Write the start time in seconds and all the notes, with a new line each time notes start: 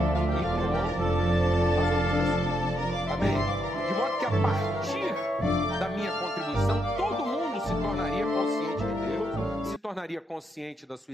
Already playing: D2 F3 D4 A4 D5 E5
0.15 F4 A4 F5
0.29 G4 A#4 G5
0.42 E1 E2 F3 D4 F4 A4 D5 F5
0.58 A4 C5 A5
0.71 G4 A#4 G5
0.84 A#4 D5 A#5
0.98 F1 F2 F3 D4 A4 D5 A5
1.27 C5
1.54 D5
1.82 F5
2.10 F3 D4 A4
2.66 D5
2.79 A#4 D5 A#5
2.92 D5 F5 D6
3.06 C5 E5 C6
3.20 G1 G2 E3 D4 G4 A#4 D5 A#5
3.33 C5 E5 C6
3.47 D5 F5 D6
3.61 A#4 D5 A#5
3.75 E3 D4 C5 E5 C6
4.17 A#4 D5 A#5
4.30 G1 G2 E3 C#4 A4 C#5 E5 A5
4.45 G4 A#4 G5
4.59 F4 A4 F5
4.74 G4 A#4 G5
4.86 E3 C#4 A4 C#5 A5
5.01 A#4 D5 A#5
5.14 C#5 E5 C#6
5.41 F1 F2 F3 A3 D4 A4 D5 F5 D6
5.70 G5 A#5 G6
5.98 A3 D4 D5 F5 A5 F6
6.40 E5 G5 E6
6.54 G1 G2 G3 A#3 D4 A#4 D5 G5 D6
6.68 E5 G5 E6
6.82 D5 F5 D6
6.97 C5 E5 C6
7.10 A#3 D4 A#4 D5 G5 D6
7.24 C5 E5 C6
7.38 A#4 D5 A#5
7.52 G4 A#4 G5
7.66 F1 F2 A3 D4 A4 D5 A5
7.81 C5 E5 C6
7.95 D5 F5 D6
8.23 A3 D4 C5 E5 C6
8.65 A#4 D5 A#5
8.79 G1 G2 G3 A#3 E4 A4 A#4 C5 E5 A5
8.93 A#4 D5 A#5
9.08 A3 A4 C5 A5
9.22 G4 A#4 G5
9.35 A1 A2 G3 C#4 F4 A4 C#5 F5
9.64 E4 G4 E5